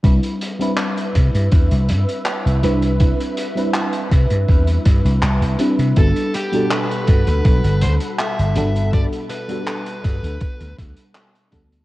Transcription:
<<
  \new Staff \with { instrumentName = "String machine" } { \time 4/4 \key c \lydian \tempo 4 = 81 <b' e''>1~ | <b' e''>1 | <a' fis'' b''>1~ | <a' fis'' b''>1 | }
  \new Staff \with { instrumentName = "Lead electric guitar" } { \time 4/4 \key c \lydian r1 | r1 | a'8 g'8 b'8. b'8. c''8 e''4 | d''8 b'4 b'4 r4. | }
  \new Staff \with { instrumentName = "FM electric piano" } { \time 4/4 \key c \lydian <g c' d' e' b'>8. <g c' d' e' b'>2~ <g c' d' e' b'>8. <g c' d' e' b'>8 | <g c' d' e' b'>8. <g c' d' e' b'>2~ <g c' d' e' b'>8. <g c' d' e' b'>8 | <g b d' fis' a'>8. <b, g d' fis' a'>2~ <b, g d' fis' a'>8. <g b d' fis' a'>8 | <g b d' fis' a'>8. <g b d' fis' a'>2~ <g b d' fis' a'>8. <g b d' fis' a'>8 | }
  \new Staff \with { instrumentName = "Slap bass" } { \clef bass \time 4/4 \key c \lydian c,16 r4 r16 c16 g,16 e,16 c,16 g,16 r8 c,16 c,8~ | c,16 r4 r16 c16 g,16 e,16 r16 g,16 c,16 c,16 c,16 r16 c16 | g,,16 r4 r16 g,16 d,16 b,,16 g,,16 d,16 r8 g,,16 g,,8~ | g,,16 r4 r16 g,16 d,16 r16 d,16 d,16 r8. d,16 r16 | }
  \new DrumStaff \with { instrumentName = "Drums" } \drummode { \time 4/4 <hh bd>16 hh16 hh16 hh16 <hc hh>16 hh16 <hh bd>16 hh16 <hh bd>16 hh16 hh16 hh16 <hc hh>16 hh16 hh16 hh16 | <hh bd>16 hh16 hh16 hh16 <hc hh>16 hh16 <hh bd>16 hh16 <hh bd>16 hh16 <hh bd>16 hh16 <hc hh>16 hh16 hh16 hh16 | <hh bd>16 hh16 hh16 hh16 <hc hh>16 hh16 <hh bd>16 hh16 <hh bd>16 hh16 hh16 hh16 <hc hh>16 hh16 hh16 hh16 | <hh bd>16 hh16 hh16 hh16 <hc hh>16 hh16 <hh bd>16 hh16 <hh bd>16 hh16 <hh bd>16 hh16 <hc hh>16 hh16 <hh bd>16 hh16 | }
>>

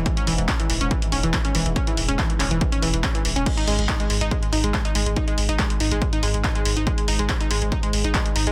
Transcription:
<<
  \new Staff \with { instrumentName = "Synth arpeggio sound" } { \clef bass \time 4/4 \key e \lydian \tempo 4 = 141 e16 cis'16 e16 e16 cis'16 e16 e16 cis'16 e16 e16 cis'16 e16 r16 cis'16 e16 e16 | cis'16 e16 e16 cis'16 e16 e16 cis'16 e16 e16 cis'16 e16 e16 cis'16 e16 e16 cis'16 | r16 dis'16 gis16 gis16 dis'16 gis16 gis16 dis'16 gis16 gis16 dis'16 gis16 r16 dis'16 gis16 gis16 | dis'16 gis16 gis16 dis'16 gis16 gis16 dis'16 gis16 gis16 dis'16 gis16 gis16 dis'16 gis16 gis16 dis'16 |
gis16 gis16 dis'16 gis16 r16 dis'16 gis16 gis16 dis'16 gis16 gis16 dis'16 gis16 gis16 dis'16 gis16 | }
  \new Staff \with { instrumentName = "Ambient pad" } { \clef bass \time 4/4 \key e \lydian gis,1~ | gis,1 | gis,1~ | gis,1~ |
gis,1 | }
  \new Staff \with { instrumentName = "Sub bass" } { \clef bass \time 4/4 \key e \lydian r8 e,,16 e,,16 r8 e,,16 e,,16 r8 e,,16 e,,16 r8 e,,16 e,,16 | r8 e,,16 e,,16 r8 e,,16 e,,16 r8 e,,16 e,,16 r8 e,,16 e,,16 | r8 gis,,16 gis,,16 r8 gis,,16 gis,,16 r8 gis,,16 gis,,16 r8 gis,,16 gis,,16 | r8 gis,,16 gis,,16 r8 gis,,16 gis,,16 r8 gis,,16 gis,,16 r8 gis,,16 gis,,16 |
r8 gis,,16 gis,,16 r8 gis,,16 gis,,16 r8 gis,,16 gis,,16 r8 gis,,16 gis,,16 | }
  \new DrumStaff \with { instrumentName = "Drums" } \drummode { \time 4/4 <hh bd>16 hh16 hho16 hh16 <hc hh bd>16 hh16 hho16 hh16 <hh bd>16 hh16 hho16 hh16 <hc hh bd>16 hh16 hho16 hh16 | <hh bd>16 hh16 hho16 hh16 <hc hh bd>16 hh16 <hc hho>16 hh16 <hh bd>16 hh16 hho16 hh16 <hc hh bd>16 hh16 hho16 hh16 | <cymc hh bd>16 hh16 hho16 hh16 <hc hh bd>16 hh16 hho16 hh16 <hh bd>16 hh16 hho16 hh16 <hc hh bd>16 hh16 hho16 hh16 | <hh bd>16 hh16 hho16 hh16 <hc hh bd>16 hh16 hho16 hh16 <hh bd>16 hh16 hho16 hh16 <hc hh bd>16 hh16 hho16 hh16 |
<hh bd>16 hh16 hho16 hh16 <hc hh bd>16 hh16 hho16 hh16 <hh bd>16 hh16 hho16 hh16 <hc hh bd>16 hh16 hho16 hh16 | }
>>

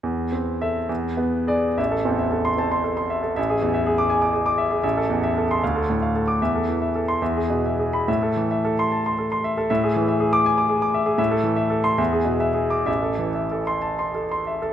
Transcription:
<<
  \new Staff \with { instrumentName = "Grand piano" } { \time 6/8 \key a \minor \tempo 4. = 75 << { r4 e''8 r4 d''8 | r4 r16 c'''8 r4 r16 | r4 r16 d'''8 r4 r16 | r4 r16 c'''16 r4 r16 d'''16 |
r4 r16 c'''16 r4 r16 b''16 | r4 r16 c'''8 r4 r16 | r4 r16 d'''8 r4 r16 | r4 r16 c'''16 r4 r16 d'''16 |
r4 r16 c'''8 r4 r16 | } \\ { r2. | e''16 a'16 e,16 e''16 a'8 a''16 c'''16 a'16 c'''16 e''16 a'16 | e''16 gis'16 e,16 e''16 gis'8 gis''16 d'''16 gis'16 d'''16 e''16 gis'16 | e''16 a'16 e,16 e''16 a'8 f''16 a'16 a,16 f''16 a'8 |
e''16 a'16 e16 e''16 a'8 e''16 gis'16 b,16 e''16 gis'8 | e''16 a'16 e16 e''16 a'8 a''16 c'''16 a'16 c'''16 e''16 a'16 | e''16 gis'16 e16 e''16 gis'8 gis''16 d'''16 gis'16 d'''16 e''16 gis'16 | e''16 a'16 e16 e''16 a'8 e''16 gis'16 b,16 e''16 gis'8 |
e''16 a'16 e16 e''16 a'8 a''16 c'''16 a'16 c'''16 e''16 a'16 | } >> }
  \new Staff \with { instrumentName = "Grand piano" } { \clef bass \time 6/8 \key a \minor e,8 c'8 a'8 e,8 b8 gis'8 | a,,8 c'4 c'4 r8 | a,,2. | a,,4. d,4. |
e,4. e,4. | a,2. | a,2. | a,4. e,4. |
a,,2. | }
>>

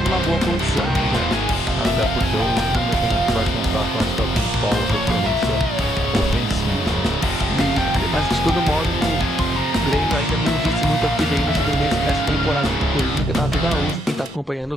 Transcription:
<<
  \new Staff \with { instrumentName = "Lead electric guitar" } { \time 4/4 \tempo 4 = 167 c''4. r8 <bes' g''>8 <bes' g''>8 <c'' f''>8 aes''8 | r4 e''8 f''8 aes''8 g''8 g''8 f''8~ | f''4. r2 r8 | r4 c''8 des''8 f''8 e''4 des''8~ |
des''4. r2 r8 | r4 f''8 g''8 bes''8 aes''4 g''8 | r4 f''8 aes''8 c'''8 bes''4 aes''8 | r4 e''8 f''4. f''8. e''16 |
f''2. r4 | r1 | }
  \new Staff \with { instrumentName = "Distorted electric guitar" } { \clef bass \time 4/4 <c, g, c>8 <c, g, c>8 <c, g, c>8 <c, g, c>8 <c, g, c>8 <c, g, c>8 <e, b, e>8 <aes, ees aes>8 | r1 | r1 | r1 |
r1 | <f, c f>4 <f, c f>8 <f, c f>8 <f, c f>4 <f, c f>8 <f, c f>8 | <f, c f>4 <f, c f>8 <f, c f>8 <f, c f>4 <f, c f>8 <f, c f>8 | <bes, f bes>4 <bes, f bes>8 <bes, f bes>8 <bes, f bes>4 <bes, f bes>8 <bes, f bes>8 |
<des, aes, des>4 <des, aes, des>8 <des, aes, des>8 <des, aes, des>4 <des, aes, des>8 <des, aes, des>8 | c,8 c,8 c,8 e,8 f,8 r4. | }
  \new Staff \with { instrumentName = "Distorted electric guitar" } { \clef bass \time 4/4 <c, g, c>8 <c, g,>8 <c, g,>8 <c, g, c>8 <c, g,>8 <c, g, c>8 <e, b, e>8 <aes, ees aes>8 | <f, c f>2~ <f, c f>8 <f, c f>8 <f, c f>4 | <f, c f>2~ <f, c f>8 <f, c f>8 <f, c f>4 | <bes, f bes>2~ <bes, f bes>8 <bes, f bes>8 <bes, f bes>4 |
<des, aes, des>2~ <des, aes, des>8 <des, aes, des>8 <des, aes, des>4 | <f, c f>2~ <f, c f>8 <f, c f>8 <f, c f>4 | <f, c f>2~ <f, c f>8 <f, c f>8 <f, c f>4 | <bes, f bes>2~ <bes, f bes>8 <bes, f bes>8 <bes, f bes>4 |
<des, aes, des>2~ <des, aes, des>8 <des, aes, des>8 <des, aes, des>4 | c,8 c,8 c,8 e,8 f,8 r4. | }
  \new Staff \with { instrumentName = "Distorted electric guitar" } { \clef bass \time 4/4 <c, g, c>8 <c, g,>8 <c, g,>8 <c, g, c>8 <c, g,>8 <c, g, c>8 <e, b, e>8 <aes, ees aes>8 | <f, c f>4. <f, c f>2~ <f, c f>8 | <f, c f>4. <f, c f>2~ <f, c f>8 | <bes, f bes>4. <bes, f bes>2~ <bes, f bes>8 |
<des, aes, des>4. <des, aes, des>2~ <des, aes, des>8 | <f, c f>4. <f, c f>2~ <f, c f>8 | <f, c f>4. <f, c f>2~ <f, c f>8 | <bes, f bes>4. <bes, f bes>2~ <bes, f bes>8 |
<des, aes, des>4. <des, aes, des>2~ <des, aes, des>8 | c,8 c,8 c,8 e,8 f,8 r4. | }
  \new Staff \with { instrumentName = "Picked electric bass" } { \clef bass \time 4/4 c,,8 c,,8 c,,8 c,,8 c,4 e,,8 aes,,8 | f,,8 f,,8 f,,8 f,,8 f,,8 f,,8 f,,4 | f,,8 f,,8 f,,4 f,,4 f,,8 f,,8 | bes,,8 bes,,8 bes,,8 bes,,8 bes,,8 bes,,8 c,4 |
des,,8 des,,8 des,,4 des,,4 des,,8 des,,8 | f,,8 f,,8 f,,8 f,,8 f,,8 f,,8 f,,4 | f,,8 f,,8 f,,4 f,,4 f,,8 f,,8 | bes,,8 bes,,8 bes,,8 bes,,8 bes,,8 bes,,8 e,4 |
des,,8 des,,8 des,,4 des,,4 des,,8 des,,8 | c,,8 c,,8 c,,8 e,,8 f,,8 r4. | }
  \new DrumStaff \with { instrumentName = "Drums" } \drummode { \time 4/4 <bd cymr>8 cymr8 <cymr sn>8 cymr16 bd16 <bd cymr>8 <bd cymr>8 sn8 sn8 | <cymc bd>8 bd8 <hho sn>8 bd8 <hho bd>4 <hho sn>8 bd8 | <hho bd>8 bd8 <hho sn>8 <bd sn>8 <hho bd>4 <hho sn>8 bd8 | <cymc bd>8 bd8 <hho sn>8 bd8 <hho bd>4 <hho sn>8 bd8 |
<hho bd>8 bd8 <hho sn>8 bd8 <hho bd>4 sn8 sn8 | <cymc bd>8 bd8 <hho sn>8 <bd sn>8 <hho bd>4 <hho sn>8 bd8 | <hho bd>8 bd8 <hho sn>8 bd8 <hho bd>4 <hho sn>8 bd8 | <cymc bd>8 bd8 <hho sn>8 <bd sn>8 <hho bd>4 <hho sn>8 bd8 |
<hho bd>8 bd8 <hho sn>8 bd8 <bd tommh>4 sn8 tomfh8 | <bd cymr>8 <bd cymr>8 <cymr sn>8 <bd cymr>8 <bd cymr>8 cymr8 <cymr sn>16 sn16 cymr8 | }
>>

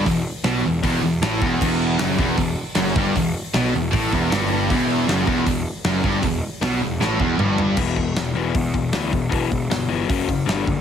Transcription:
<<
  \new Staff \with { instrumentName = "Overdriven electric guitar" } { \clef bass \time 4/4 \key e \minor \tempo 4 = 155 e,8 r8 b,8 e,8 e,8 e,8 a,8 e,8 | e,4 fis,8 e,8 e,8 r8 fis,8 g,8 | e,8 r8 b,8 e,8 a,8 e,8 g,4 | e,4 fis,8 e,8 e,8 r8 fis,8 g,8 |
e,8 r8 b,8 e,8 a,8 e,8 g,4 | <e, b, e>8 <e, b,>8 <e, b,>8 <e, b, e>8 <e, b,>8 <e, b,>8 <e, b, e>8 <e, b,>8 | <e, b, e>8 <e, b,>8 <e, b,>8 <e, b, e>8 <fis, cis fis>8 <fis, cis>8 <g, d g>8 <g, d>8 | }
  \new Staff \with { instrumentName = "Distorted electric guitar" } { \clef bass \time 4/4 \key e \minor e,8 r8 b,8 e,8 e,8 e,8 a,8 e,8 | e,4 fis,8 e,8 e,8 r8 fis,8 g,8 | e,8 r8 b,8 e,8 a,8 e,8 g,4 | e,4 fis,8 e,8 e,8 r8 fis,8 g,8 |
e,8 r8 b,8 e,8 a,8 e,8 g,4 | r1 | r1 | }
  \new Staff \with { instrumentName = "Distorted electric guitar" } { \clef bass \time 4/4 \key e \minor e,8 r8 b,8 e,8 e,8 e,8 a,8 e,8 | e,4 fis,8 e,8 e,8 r8 fis,8 g,8 | e,8 r8 b,8 e,8 a,8 e,8 g,4 | e,4 fis,8 e,8 e,8 r8 fis,8 g,8 |
e,8 r8 b,8 e,8 a,8 e,8 g,4 | r1 | r1 | }
  \new Staff \with { instrumentName = "Picked electric bass" } { \clef bass \time 4/4 \key e \minor e,,8 r8 b,,8 e,,8 e,,8 e,,8 a,,8 e,,8 | e,,4 fis,,8 e,,8 e,,8 r8 fis,,8 g,,8 | e,,8 r8 b,,8 e,,8 a,,8 e,,8 g,,4 | e,,4 fis,,8 e,,8 e,,8 r8 fis,,8 g,,8 |
e,,8 r8 b,,8 e,,8 a,,8 e,,8 g,,4 | e,,4 e,,8 e,,8 e,8 e,,8 d,8 e,,8 | e,,8 e,,8 g,,4 fis,,4 g,,8 fis,,8 | }
  \new DrumStaff \with { instrumentName = "Drums" } \drummode { \time 4/4 <hho bd>4 <hho sn>4 <hho bd>4 <hho sn>8 bd8 | <cymc bd>4 <hho sn>8 bd8 <hho bd>4 <hho sn>8 bd8 | <hho bd>4 <hho sn>4 <hho bd>8 bd8 <hho sn>4 | <hho bd>4 <hho sn>8 bd8 <hho bd>4 <hho sn>8 bd8 |
<hho bd>4 <hho sn>4 sn8 bd8 toml8 tomfh8 | <cymc bd>8 bd8 <hho sn>4 <hho bd>8 bd8 <hho sn>8 bd8 | <hho bd>8 bd8 <hho sn>4 <hho bd>8 bd8 <hho sn>8 bd8 | }
>>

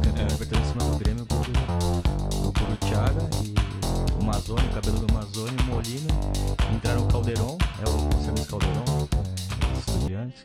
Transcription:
<<
  \new Staff \with { instrumentName = "Analog synth bass" } { \clef bass \time 4/4 \key d \minor \tempo 4 = 119 d,8 r16 d,16 d,16 r16 d,16 r8. d,16 c,16 c,16 f,8 r16 | g,,8. r16 g,,16 r16 g,,8. r16 g,,16 r8. f,,8~ | f,,8 r16 f,,16 f,,16 r16 f,,16 r16 f,,16 r4 f,,16 r8 | g,,8. r16 g,,16 r16 g,,8. r16 g,,16 r8. d,8~ |
d,8 r16 d,16 d,16 r16 d,16 r16 d,16 r8 c,16 c,16 r16 a,,16 d,16 | }
  \new DrumStaff \with { instrumentName = "Drums" } \drummode { \time 4/4 <hh bd tamb>16 <hh tamb>16 <hho tamb>16 <hh tamb>16 <hc hh bd tamb>16 tamb16 <hho tamb>16 <hh tamb>16 <hh bd tamb>16 <hh tamb>16 <hho tamb>16 <hc hh tamb>16 <hc hh bd tamb>16 tamb16 <hho tamb>16 <hho tamb>16 | <hh bd tamb>16 <hh tamb>16 <hho tamb>16 <hh tamb>16 <hc hh bd tamb>16 tamb16 <hho tamb>16 <hh tamb>16 <hh bd tamb>16 <hh tamb>16 <hho tamb>16 <hh tamb>16 <hc hh bd tamb>16 tamb16 <hho tamb>16 <hh tamb>16 | <hh bd tamb>16 <hh tamb>16 <hho tamb>16 <hh tamb>16 <hc hh bd tamb>16 tamb16 <hho tamb>16 <hh tamb>16 <hh bd tamb>16 <hh tamb>16 <hho tamb>16 <hc hh tamb>16 <hc hh bd tamb>16 tamb16 <hho tamb>16 <hho tamb>16 | <hh bd tamb>16 <hh tamb>16 <hho tamb>16 <hh tamb>16 <hc hh bd tamb>16 tamb16 <hho tamb>16 <hh tamb>16 <hh bd tamb>16 <hh tamb>16 <hho tamb>16 <hh tamb>16 <hc hh bd tamb>16 tamb16 <hho tamb>16 <hh tamb>16 |
<hh bd tamb>16 <hh tamb>16 <hho tamb>16 <hh tamb>16 <hc hh bd tamb>16 <hh tamb>16 <hho tamb>16 <hh tamb>16 <hh bd tamb>16 <hh tamb>16 <hho tamb>16 <hc hh tamb>16 <hc hh bd tamb>16 <hh tamb>16 <hho tamb>16 <hho tamb>16 | }
>>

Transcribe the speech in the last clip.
campeão é. da Libertadores em cima do Grêmio, o gol do, do Burutiaga e o Mazoni, o cabelo do Mazoni, Molina. Entraram o Calderon, é o José Luiz Calderon, é, ex-estudiante,